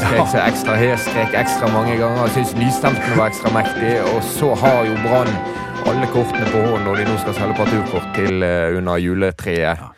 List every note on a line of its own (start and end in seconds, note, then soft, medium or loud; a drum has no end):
0.00 0.16 A4 medium
0.00 0.15 F5 loud
0.04 0.15 C4 soft
0.04 0.16 D#4 medium
0.04 muted upright bass stroke soft
0.04 snare soft
0.15 0.46 C2 loud
0.15 0.34 C3 medium
0.15 0.35 G3 medium
0.15 0.34 A#3 loud
0.15 0.33 E4 loud
0.15 0.32 G4 medium
0.15 kick loud
0.15 snare soft
0.33 0.44 A#3 medium
0.33 0.45 E4 medium
0.33 0.45 G4 medium
0.33 snare soft
0.41 snare soft
0.45 0.76 A1 loud
0.45 0.64 C3 medium
0.45 0.64 G3 medium
0.45 0.64 A#3 medium
0.45 0.64 E4 loud
0.45 0.62 G4 medium
0.45 kick medium
0.45 snare loud
0.45 hi-hat pedal medium
0.63 0.75 A#3 medium
0.63 0.75 E4 medium
0.63 0.76 G4 medium
0.63 0.76 G5 loud
0.63 snare soft
0.75 1.05 A#1 medium
0.75 0.94 G3 medium
0.75 0.95 A#3 medium
0.75 0.94 E4 medium
0.75 0.93 G4 medium
0.75 0.86 C5 loud
0.75 kick loud
0.75 snare soft
0.86 0.96 A#4 loud
0.94 1.05 A#3 soft
0.94 1.06 E4 medium
0.94 1.06 G4 medium
0.94 1.06 G5 loud
0.94 snare soft
1.06 1.35 C2 medium
1.06 1.25 C3 medium
1.06 1.25 G3 medium
1.06 1.25 A#3 medium
1.06 1.24 E4 medium
1.06 1.23 G4 medium
1.06 1.16 C5 medium
1.06 kick medium
1.06 snare loud
1.06 hi-hat pedal medium
1.16 1.26 A#4 loud
1.24 1.35 A#3 medium
1.24 1.35 E4 medium
1.24 1.36 G4 medium
1.24 1.35 G5 medium
1.24 snare soft
1.35 1.65 E2 medium
1.35 1.54 C3 medium
1.35 1.55 G3 medium
1.35 1.55 A#3 medium
1.35 1.54 E4 medium
1.35 1.53 G4 loud
1.35 1.45 C5 loud
1.35 kick loud
1.35 snare soft
1.45 1.55 A#4 loud
1.45 snare soft
1.54 1.66 A#3 soft
1.54 1.66 E4 medium
1.54 1.66 G4 medium
1.54 2.43 G4 medium
1.54 snare soft
1.66 1.95 D2 loud
1.66 1.85 C3 medium
1.66 1.85 G3 medium
1.66 1.85 A#3 medium
1.66 1.84 E4 medium
1.66 1.83 G4 medium
1.66 kick medium
1.66 snare loud
1.66 hi-hat pedal medium
1.84 1.95 A#3 soft
1.84 1.96 E4 soft
1.84 1.96 G4 medium
1.84 snare soft
1.95 2.25 C2 medium
1.95 2.14 G3 medium
1.95 2.15 A#3 medium
1.95 2.14 E4 medium
1.95 2.13 G4 medium
1.95 kick loud
1.95 snare soft
2.14 2.25 A#3 soft
2.14 2.26 E4 medium
2.14 2.26 G4 medium
2.14 snare soft
2.26 2.55 F2 loud
2.26 2.44 C3 medium
2.26 2.45 G3 loud
2.26 2.45 A#3 loud
2.26 2.44 E4 loud
2.26 2.43 G4 loud
2.26 kick medium
2.26 snare loud
2.26 hi-hat pedal medium
2.44 2.55 A#3 soft
2.44 2.55 E4 medium
2.44 2.56 G4 medium
2.44 snare soft
2.55 2.85 E2 medium
2.55 2.74 C3 medium
2.55 2.74 G3 medium
2.55 2.74 A#3 loud
2.55 2.73 E4 medium
2.55 2.72 G4 loud
2.55 kick loud
2.55 snare soft
2.66 snare soft
2.74 2.84 A#3 medium
2.74 2.85 E4 medium
2.74 2.85 G4 medium
2.74 snare soft
2.85 3.03 G2 medium
2.85 3.04 C3 medium
2.85 3.04 G3 medium
2.85 3.04 A#3 medium
2.85 3.03 E4 medium
2.85 3.02 G4 medium
2.85 3.03 G5 loud
2.85 kick medium
2.85 snare loud
2.85 hi-hat pedal medium
3.03 3.15 A#3 soft
3.03 3.15 E4 soft
3.03 3.15 G4 medium
3.03 3.15 G5 loud
3.03 muted upright bass stroke soft
3.03 snare soft
3.15 3.33 F2 medium
3.15 3.34 G3 medium
3.15 3.34 A#3 medium
3.15 3.33 E4 medium
3.15 3.32 G4 medium
3.15 3.63 C6 loud
3.15 kick loud
3.15 snare soft
3.33 3.45 A#3 soft
3.33 3.45 E4 soft
3.33 3.45 G4 medium
3.33 muted upright bass stroke soft
3.33 snare soft
3.45 3.75 E2 loud
3.45 3.64 C3 medium
3.45 3.64 G3 medium
3.45 3.64 A#3 medium
3.45 3.63 E4 medium
3.45 3.62 G4 loud
3.45 kick medium
3.45 snare loud
3.45 hi-hat pedal medium
3.63 3.75 A#3 soft
3.63 3.75 E4 medium
3.63 3.75 G4 medium
3.63 4.52 G5 medium
3.63 snare medium
3.75 4.05 D2 medium
3.75 3.94 G2 medium
3.75 3.94 D3 medium
3.75 3.94 F3 medium
3.75 3.94 B3 medium
3.75 3.93 F4 medium
3.75 3.93 G4 medium
3.75 kick loud
3.75 snare soft
3.94 4.04 F3 soft
3.94 4.05 B3 medium
3.94 4.05 F4 medium
3.94 4.05 G4 medium
3.94 snare soft
4.01 snare soft
4.05 4.35 C2 loud
4.05 4.24 G2 medium
4.05 4.24 D3 medium
4.05 4.24 F3 medium
4.05 4.24 B3 medium
4.05 4.24 F4 medium
4.05 4.23 G4 medium
4.05 kick medium
4.05 snare loud
4.05 hi-hat pedal medium
4.24 4.34 F3 medium
4.24 4.35 B3 medium
4.24 4.35 F4 medium
4.24 4.35 G4 medium
4.24 snare soft
4.35 4.65 B1 medium
4.35 4.54 F3 medium
4.35 4.54 B3 medium
4.35 4.53 F4 medium
4.35 4.52 G4 medium
4.35 kick loud
4.35 snare soft
4.54 4.64 F3 medium
4.54 4.65 B3 medium
4.54 4.65 F4 medium
4.54 4.65 G4 medium
4.54 snare soft
4.65 4.95 A1 medium
4.65 4.84 G2 medium
4.65 4.84 D3 medium
4.65 4.84 F3 medium
4.65 4.84 B3 medium
4.65 4.83 F4 medium
4.65 4.83 G4 medium
4.65 4.83 D5 medium
4.65 4.84 G5 loud
4.65 kick medium
4.65 snare loud
4.65 hi-hat pedal medium
4.84 4.95 F3 medium
4.84 4.95 B3 medium
4.84 4.95 F4 medium
4.84 4.95 G4 medium
4.84 4.95 D5 medium
4.84 4.95 G5 medium
4.84 snare soft
4.95 5.25 G1 medium
4.95 5.14 G2 medium
4.95 5.14 D3 medium
4.95 5.14 F3 medium
4.95 5.14 B3 medium
4.95 5.13 F4 medium
4.95 5.13 G4 medium
4.95 5.13 B4 medium
4.95 5.14 E5 medium
4.95 kick loud
4.95 snare soft
5.05 snare soft
5.14 5.24 F3 medium
5.14 5.25 B3 medium
5.14 5.25 F4 medium
5.14 5.25 G4 medium
5.14 5.24 B4 medium
5.14 5.25 E5 medium
5.14 snare soft
5.25 5.55 A1 loud
5.25 5.44 G2 medium
5.25 5.44 D3 medium
5.25 5.44 F3 medium
5.25 5.44 B3 medium
5.25 5.43 F4 medium
5.25 5.42 G4 medium
5.25 6.13 B4 loud
5.25 kick loud
5.25 snare loud
5.25 hi-hat pedal medium
5.43 5.53 F3 soft
5.43 5.54 B3 soft
5.43 5.54 F4 medium
5.43 5.55 G4 medium
5.43 snare soft
5.54 5.85 B1 medium
5.54 5.74 F3 medium
5.54 5.73 B3 medium
5.54 5.73 F4 medium
5.54 5.72 G4 medium
5.54 kick loud
5.54 snare soft
5.73 5.84 F3 medium
5.73 5.84 B3 medium
5.73 5.84 F4 medium
5.73 5.84 G4 medium
5.73 snare soft
5.84 6.15 C2 medium
5.84 6.04 G2 loud
5.84 6.04 D3 loud
5.84 6.03 F3 medium
5.84 6.02 B3 loud
5.84 6.02 F4 loud
5.84 6.01 G4 loud
5.84 kick medium
5.84 snare loud
5.84 hi-hat pedal medium
6.02 6.13 F3 medium
6.02 6.13 B3 medium
6.02 6.14 F4 medium
6.02 6.14 G4 medium
6.02 snare soft
6.14 6.45 D2 medium
6.14 6.33 G2 medium
6.14 6.34 D3 loud
6.14 6.33 F3 medium
6.14 6.33 B3 medium
6.14 6.32 F4 loud
6.14 6.32 G4 medium
6.14 kick loud
6.14 snare soft
6.33 6.44 F3 soft
6.33 6.44 B3 medium
6.33 6.45 F4 medium
6.33 6.45 G4 medium
6.33 6.45 G5 loud
6.33 snare soft
6.40 snare soft
6.45 6.75 E2 medium
6.45 6.64 G2 medium
6.45 6.64 D3 medium
6.45 6.64 F3 medium
6.45 6.63 B3 medium
6.45 6.63 F4 medium
6.45 6.62 G4 medium
6.45 6.64 E5 loud
6.45 kick medium
6.45 snare loud
6.45 hi-hat pedal medium
6.63 6.74 F3 soft
6.63 6.75 B3 soft
6.63 6.75 F4 medium
6.63 6.75 G4 medium
6.63 6.75 D5 loud
6.63 snare soft
6.75 7.05 F2 medium
6.75 6.94 F3 medium
6.75 6.94 B3 medium
6.75 6.94 F4 medium
6.75 6.93 G4 medium
6.75 6.93 E5 loud
6.75 kick loud
6.75 snare soft
6.94 7.04 F3 soft
6.94 7.05 B3 soft
6.94 7.05 F4 medium
6.94 7.05 G4 medium
6.94 7.05 G5 loud
6.94 snare soft
7.05 7.24 G2 medium
7.05 7.35 G2 medium
7.05 7.24 D3 medium
7.05 7.24 F3 medium
7.05 7.23 B3 medium
7.05 7.23 F4 loud
7.05 7.22 G4 medium
7.05 7.25 E5 medium
7.05 kick medium
7.05 snare loud
7.05 hi-hat pedal medium
7.23 7.35 F3 soft
7.23 7.35 B3 soft
7.23 7.35 F4 medium
7.23 7.35 G4 medium
7.23 7.37 D5 medium
7.23 snare soft
7.35 7.54 C3 medium
7.35 7.65 C3 loud
7.35 7.54 G3 medium
7.35 7.54 A#3 medium
7.35 7.54 E4 medium
7.35 7.52 G4 medium
7.35 7.56 E5 medium
7.35 kick loud
7.35 snare soft
7.54 7.64 A#3 medium
7.54 7.65 E4 medium
7.54 7.65 G4 medium
7.54 7.66 G5 medium
7.54 snare soft
7.61 7.84 C3 medium
7.61 snare soft
7.65 7.95 A#2 loud
7.65 7.84 G3 medium
7.65 7.84 A#3 medium
7.65 7.84 E4 medium
7.65 7.83 G4 medium
7.65 7.85 E5 medium
7.65 kick medium
7.65 snare loud
7.65 hi-hat pedal medium
7.84 7.95 A#3 medium
7.84 7.95 E4 medium
7.84 7.96 G4 medium
7.84 7.96 D5 loud
7.84 snare soft
7.95 8.25 G2 medium
7.95 8.14 G3 medium
7.95 8.15 A#3 medium
7.95 8.14 E4 medium
7.95 8.13 G4 medium
7.95 8.13 E5 loud
7.95 kick loud
7.95 snare soft
8.14 8.24 A#3 soft
8.14 8.25 E4 medium
8.14 8.25 G4 medium
8.14 8.30 E5 loud
8.14 snare soft
8.25 8.30 E2 medium
8.25 8.30 C3 medium
8.25 8.30 G3 medium
8.25 8.30 A#3 medium
8.25 8.30 E4 medium
8.25 8.30 G4 medium
8.25 kick medium
8.25 snare medium
8.25 hi-hat pedal medium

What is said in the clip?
Skrek seg ekstra hes, skrek ekstra mange ganger. Syns nystemtene var ekstra mektig. Og så har jo Brann alle kortene på hånden når de nå skal selge parturkort til uh, under juletreet.